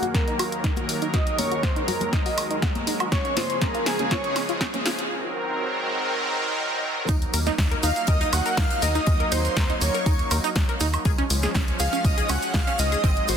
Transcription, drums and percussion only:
0.02 closed hi-hat soft
0.02 high conga medium
0.15 kick loud
0.15 snare soft
0.15 closed hi-hat medium
0.28 closed hi-hat soft
0.39 open hi-hat loud
0.39 high woodblock medium
0.52 closed hi-hat soft
0.64 kick loud
0.64 snare medium
0.64 closed hi-hat medium
0.77 closed hi-hat soft
0.77 high conga medium
0.89 open hi-hat loud
1.02 closed hi-hat soft
1.14 kick loud
1.14 snare medium
1.14 closed hi-hat medium
1.27 closed hi-hat soft
1.38 open hi-hat loud
1.38 high conga medium
1.52 closed hi-hat soft
1.63 kick loud
1.63 snare medium
1.63 closed hi-hat medium
1.76 closed hi-hat soft
1.88 open hi-hat loud
1.88 low conga medium
2.01 closed hi-hat soft
2.01 high conga medium
2.01 low conga medium
2.13 kick loud
2.13 snare medium
2.13 closed hi-hat medium
2.26 open hi-hat medium
2.38 open hi-hat loud
2.38 high woodblock medium
2.51 closed hi-hat soft
2.62 kick loud
2.62 snare medium
2.62 closed hi-hat medium
2.75 closed hi-hat soft
2.75 high conga medium
2.87 open hi-hat loud
3.00 closed hi-hat soft
3.00 high woodblock medium
3.12 kick loud
3.12 snare medium
3.12 closed hi-hat medium
3.25 closed hi-hat soft
3.37 snare medium
3.37 open hi-hat loud
3.37 high conga medium
3.50 closed hi-hat soft
3.62 kick loud
3.62 snare medium
3.62 closed hi-hat medium
3.75 closed hi-hat soft
3.86 snare medium
3.86 open hi-hat loud
3.99 closed hi-hat soft
3.99 high conga medium
4.11 kick loud
4.11 snare medium
4.11 closed hi-hat medium
4.24 closed hi-hat soft
4.36 snare medium
4.36 open hi-hat loud
4.36 high woodblock medium
4.49 closed hi-hat soft
4.61 kick loud
4.61 snare medium
4.61 closed hi-hat medium
4.74 closed hi-hat soft
4.74 high conga medium
4.86 snare medium
4.86 open hi-hat loud
4.99 closed hi-hat soft
7.08 kick loud
7.08 closed hi-hat medium
7.08 tambourine medium
7.08 shaker soft
7.22 closed hi-hat soft
7.33 open hi-hat loud
7.33 tambourine medium
7.33 shaker medium
7.46 snare soft
7.46 closed hi-hat soft
7.46 shaker soft
7.58 kick loud
7.58 snare loud
7.58 closed hi-hat medium
7.58 tambourine loud
7.58 shaker soft
7.72 closed hi-hat soft
7.83 snare soft
7.83 open hi-hat loud
7.83 tambourine medium
7.83 shaker loud
7.96 closed hi-hat soft
7.96 shaker medium
8.07 kick loud
8.07 closed hi-hat medium
8.07 tambourine medium
8.07 shaker soft
8.21 closed hi-hat soft
8.33 snare soft
8.33 open hi-hat loud
8.33 tambourine medium
8.33 high woodblock medium
8.33 shaker medium
8.46 closed hi-hat soft
8.46 shaker medium
8.57 kick loud
8.57 snare loud
8.57 closed hi-hat medium
8.57 tambourine medium
8.57 shaker soft
8.70 closed hi-hat soft
8.82 open hi-hat loud
8.82 tambourine medium
8.82 shaker medium
8.95 closed hi-hat soft
8.95 shaker soft
9.06 kick loud
9.06 closed hi-hat medium
9.06 tambourine medium
9.06 shaker soft
9.20 closed hi-hat soft
9.32 open hi-hat loud
9.32 tambourine medium
9.32 shaker loud
9.45 closed hi-hat soft
9.45 shaker soft
9.57 kick loud
9.57 snare loud
9.57 closed hi-hat medium
9.57 tambourine medium
9.57 shaker soft
9.70 closed hi-hat soft
9.81 open hi-hat loud
9.81 tambourine medium
9.81 shaker loud
9.94 closed hi-hat soft
9.94 shaker medium
10.06 kick loud
10.06 closed hi-hat medium
10.06 tambourine medium
10.06 shaker soft
10.19 closed hi-hat soft
10.31 open hi-hat loud
10.31 tambourine medium
10.31 high woodblock medium
10.31 shaker loud
10.44 closed hi-hat soft
10.44 shaker medium
10.56 kick loud
10.56 snare loud
10.56 closed hi-hat medium
10.56 tambourine medium
10.56 shaker soft
10.69 closed hi-hat soft
10.80 open hi-hat loud
10.80 tambourine medium
10.80 shaker medium
10.93 closed hi-hat soft
10.93 high woodblock medium
10.93 shaker medium
11.05 kick loud
11.05 closed hi-hat medium
11.05 tambourine medium
11.05 shaker soft
11.18 closed hi-hat soft
11.30 open hi-hat loud
11.30 tambourine medium
11.30 shaker medium
11.42 snare soft
11.42 closed hi-hat soft
11.42 shaker medium
11.55 kick loud
11.55 snare loud
11.55 closed hi-hat medium
11.55 tambourine medium
11.55 shaker soft
11.68 closed hi-hat soft
11.80 snare medium
11.80 open hi-hat loud
11.80 tambourine medium
11.80 shaker loud
11.93 closed hi-hat soft
11.93 shaker medium
12.05 kick loud
12.05 closed hi-hat medium
12.05 tambourine medium
12.05 shaker soft
12.18 closed hi-hat soft
12.29 snare medium
12.29 open hi-hat loud
12.29 tambourine medium
12.29 high woodblock medium
12.29 shaker medium
12.42 closed hi-hat soft
12.42 shaker medium
12.54 kick loud
12.54 snare loud
12.54 closed hi-hat medium
12.54 tambourine medium
12.54 shaker soft
12.67 closed hi-hat soft
12.79 open hi-hat loud
12.79 tambourine medium
12.79 shaker medium
12.92 closed hi-hat soft
12.92 shaker medium
13.04 kick loud
13.04 closed hi-hat medium
13.04 tambourine medium
13.04 shaker soft
13.17 closed hi-hat soft
13.28 open hi-hat loud
13.28 tambourine medium
13.28 shaker medium

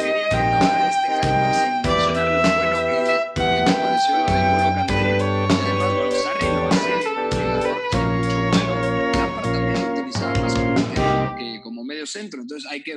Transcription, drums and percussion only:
0.00 closed hi-hat medium
0.31 kick medium
0.31 closed hi-hat medium
0.61 snare loud
0.61 closed hi-hat medium
0.92 closed hi-hat medium
1.22 kick medium
1.22 closed hi-hat medium
1.53 snare soft
1.53 closed hi-hat medium
1.84 kick medium
1.84 closed hi-hat medium
2.15 closed hi-hat medium
2.44 snare medium
2.44 closed hi-hat medium
2.75 closed hi-hat medium
3.05 closed hi-hat medium
3.36 kick medium
3.36 closed hi-hat soft
3.67 snare loud
3.67 closed hi-hat medium
3.97 closed hi-hat medium
4.28 kick medium
4.28 closed hi-hat medium
4.59 closed hi-hat medium
4.88 kick medium
4.88 closed hi-hat medium
5.19 closed hi-hat medium
5.50 snare medium
5.50 closed hi-hat medium
5.80 closed hi-hat medium
6.11 closed hi-hat medium
6.41 kick medium
6.41 closed hi-hat medium
6.71 snare loud
6.71 closed hi-hat medium
7.01 closed hi-hat medium
7.31 kick medium
7.31 closed hi-hat medium
7.61 closed hi-hat medium
7.92 kick medium
7.92 closed hi-hat medium
8.23 closed hi-hat medium
8.53 snare medium
8.53 closed hi-hat medium
8.83 closed hi-hat medium
9.13 kick loud
9.13 snare soft
9.13 closed hi-hat medium
9.44 closed hi-hat medium
9.74 snare medium
10.15 mid tom medium
10.35 kick medium
10.56 kick medium
10.76 snare medium
10.96 kick medium
10.96 crash medium

